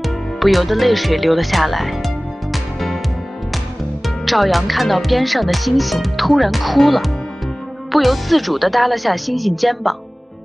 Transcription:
<<
  \new Staff \with { instrumentName = "Synth pluck" } { \time 4/4 \key g \minor \tempo 4 = 120 bes'4. c''8 d''4 f''4 | f''2 r2 | bes'4. c''4 r8 bes'8. ees''16~ | ees''2.~ ees''8 r8 |
g''8 r2. r8 | }
  \new Staff \with { instrumentName = "Grand piano" } { \time 4/4 \key g \minor <g d' f' bes'>4~ <g d' f' bes'>16 r16 <g d' f' bes'>16 <g d' f' bes'>4. r16 <g c' f' a'>8~ | <g c' f' a'>8. r16 <g c' f' a'>8 <g c' f' a'>4. r4 | <g bes ees' bes'>4~ <g bes ees' bes'>16 r16 <g bes ees' bes'>16 <g bes ees' g'>4. r16 <g c' ees' bes'>8~ | <g c' ees' bes'>8. r16 <g c' ees' bes'>8 <g c' ees' bes'>4. r4 |
<g d' f' bes'>8 r2. r8 | }
  \new Staff \with { instrumentName = "Fingered electric bass" } { \clef bass \time 4/4 \key g \minor g,,8. f,,16 r16 g,,16 g,8 g,8 r16 g,,16 r16 g,,16 f,,16 e,,16 | f,,8. g,,16 r16 f,,16 f,8 f,8 r16 f,,16 f,,8 d,8 | ees,8. d,16 r16 ees,16 ees8 ees8 r16 ees,16 r16 ees,16 c,16 b,,16 | c,8. d,16 r16 c,16 c8 c8 r16 c,16 r4 |
g,,8 r2. r8 | }
  \new DrumStaff \with { instrumentName = "Drums" } \drummode { \time 4/4 bd4 <hc bd>4 bd4 <hc bd>4 | bd4 <hc bd>4 bd4 <hc bd>4 | bd4 <hc bd>4 bd4 <hc bd>4 | bd4 <hc bd>4 bd4 r4 |
<cymc bd>4 r4 r4 r4 | }
>>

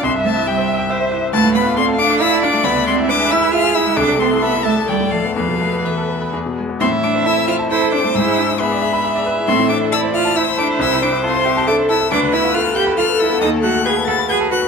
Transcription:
<<
  \new Staff \with { instrumentName = "Violin" } { \time 3/4 \key c \major \tempo 4 = 136 c'''8 a''8 g''4 r4 | \key a \minor a''8 b''8 c'''8 d'''8 e'''8 d'''8 | b''8 c'''8 d'''8 e'''8 f'''8 e'''8 | d'''8 c'''8 b''8 a''8 g''8 f''8 |
f''4 e''4 r4 | c'''8 d'''8 e'''8 f'''8 e'''8 d'''8 | e'''4 b''4. r8 | c'''8 d'''8 e'''8 f'''8 e'''8 d'''8 |
e'''8 d'''8 c'''4 d'''8 e'''8 | d'''8 e'''8 f'''8 g'''8 f'''8 e'''8 | dis'''8 fis'''8 gis'''8 a'''8 gis'''8 fis'''8 | }
  \new Staff \with { instrumentName = "Viola" } { \time 3/4 \key c \major e''2 c''4 | \key a \minor b'4 a'4 d''4~ | d''4 b'4 gis'4 | a'4 e''4 d''4 |
b'2~ b'8 r8 | e''2 c''4~ | c''4 e''2~ | e''4 d''4 c''4~ |
c''2 a'4 | b'2 a'4~ | a'4 gis'4 fis'4 | }
  \new Staff \with { instrumentName = "Violin" } { \time 3/4 \key c \major e''4 e''2 | \key a \minor f''2. | e''2. | a'2.~ |
a'2 gis'8 r8 | e'2 a'4 | gis'4 gis'4 gis'4 | a'4 e'2~ |
e'4 f'8 g'8 a'4 | b'4 a'2~ | a'4 b'4 b'4 | }
  \new Staff \with { instrumentName = "Grand piano" } { \time 3/4 \key c \major c,16 g,16 c'16 e'16 g'16 c''16 e''16 g''16 e''16 c''16 e'16 c'16 | \key a \minor d,16 a,16 a16 f'16 d''16 a'16 f''16 d'''16 f''16 a'16 f'16 a16 | d,16 d16 gis16 e'16 b'16 gis'16 e''16 b''16 e''16 gis'16 e'16 gis16 | c,16 c16 a16 e'16 a'16 e'16 e''16 a''16 d,16 a,16 a16 b16 |
e,16 b,16 a16 b16 b'16 a'16 b'16 b''16 e,16 b,16 gis16 b16 | a,16 e16 a16 c'16 a'16 c'16 c''16 a''16 c''16 a'16 c'16 a16 | gis,16 gis16 d'16 e'16 b'16 d''16 e''16 b''16 e''16 d''16 b'16 e'16 | a,16 e16 c'16 e'16 a'16 c''16 e''16 a''16 e''16 c''16 a'16 e'16 |
c,16 c16 c'16 e'16 a'16 c''16 e''16 a''16 e''16 c''16 a'16 e'16 | d,16 d16 b16 f'16 b'16 f'16 f''16 b''16 f''16 b'16 f'16 b16 | dis,16 dis16 a16 fis'16 b'16 a'16 fis''16 b''16 fis''16 a'16 b'16 fis'16 | }
  \new Staff \with { instrumentName = "Cello" } { \time 3/4 \key c \major c'8 a8 g4 r4 | \key a \minor a8 b8 c'8 d'8 e'8 d'8 | b8 c'8 d'8 e'8 f'8 e'8 | d'8 c'8 b8 a8 g8 f8 |
f4 e4 r4 | c'8 d'8 e'8 f'8 e'8 d'8 | e'4 b4. r8 | c'8 d'8 e'8 f'8 e'8 d'8 |
e'8 d'8 c'4 d'8 e'8 | d'8 e'8 f'8 g'8 f'8 e'8 | dis'8 fis'8 gis'8 a'8 gis'8 fis'8 | }
>>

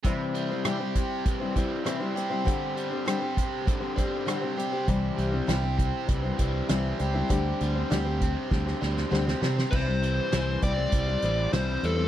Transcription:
<<
  \new Staff \with { instrumentName = "Lead electric guitar" } { \time 4/4 \key c \major \tempo 4 = 99 r1 | r1 | r1 | r1 |
c''4. d''4. c''8 a'8 | }
  \new Staff \with { instrumentName = "Steel-string acoustic guitar" } { \time 4/4 \key c \major <c e g c' e' c''>8. <g c' e' c''>16 <c e g c' e' c''>16 <g c' e' c''>4 <g c' e' c''>16 <g c' e' c''>8 <c e g c' e' c''>16 <g c' e' c''>16 <g c' e' c''>16 <g c' e' c''>16 | <d g c' g' c''>8. <c' g' c''>16 <d g c' g' c''>16 <c' g' c''>8. <g c' g' c''>16 <c' g' c''>16 <g c' g' c''>8 <d g c' g' c''>16 <c' g' c''>16 <g c' g' c''>16 <c' g' c''>16 | <c e g c' e' c''>8. <g c' e' c''>16 <c e g c' e' c''>16 <g c' e' c''>8. <g c' e' c''>16 <g c' e' c''>16 <g c' e' c''>8 <c e g c' e' c''>8 <g c' e' c''>16 <g c' e' c''>16 | <d g c' g' c''>8. <c' g' c''>16 <d g c' g' c''>16 <c' g' c''>8. <g c' g' c''>16 <c' g' c''>16 <g c' g' c''>8 <d g c' g' c''>16 <c' g' c''>16 <g c' g' c''>16 <c' g' c''>16 |
<c e g c' e' c''>16 <g c' e' c''>8. <c e g c' e' c''>8 <g c' e' c''>16 <g c' e' c''>8 <g c' e' c''>16 <g c' e' c''>8 <c e g c' e' c''>8 <g c' e' c''>16 <g c' e' c''>16 | }
  \new Staff \with { instrumentName = "Overdriven electric guitar" } { \clef bass \time 4/4 \key c \major c8 g8 g'8 c'8 e8 g8 c'8 g'8 | d8 g8 g'8 c'8 d8 g8 c'8 g'8 | c8 g8 g'8 c'8 e8 g8 c'8 g'8 | d8 g8 g'8 c'8 d8 g8 c'8 g'8 |
c8 e8 e8 c'8 g8 e8 g8 e8 | }
  \new Staff \with { instrumentName = "Fingered electric bass" } { \clef bass \time 4/4 \key c \major r1 | r1 | c,8 c,8 c,4 c,8 c,8 c,8 des,8 | d,8 d,8 d,4 d,8 d,8 d,8 c8 |
c,4 c,8 c,8 c,8 a,,8 c,8 e,8 | }
  \new DrumStaff \with { instrumentName = "Drums" } \drummode { \time 4/4 <hh bd>8 hh8 <hh ss>8 <hh bd>8 <hh bd>8 <hh bd>8 <hh ss>8 hh8 | <hh bd>8 hh8 <hh ss>8 <hh bd>8 <hh bd>8 <hh bd>8 <hh ss>8 hh8 | <hh bd>8 hh8 <hh sn>8 <hh bd>8 <hh bd>8 <hh bd>8 <hh sn>8 hh8 | <hh bd>8 hh8 <hh sn>8 <hh bd>8 <bd sn>16 sn16 sn16 sn16 sn16 sn16 sn16 sn16 |
<cymc bd>8 hh8 <hh sn>8 <hh bd>8 <hh bd>8 hh8 <hh sn>8 hh8 | }
>>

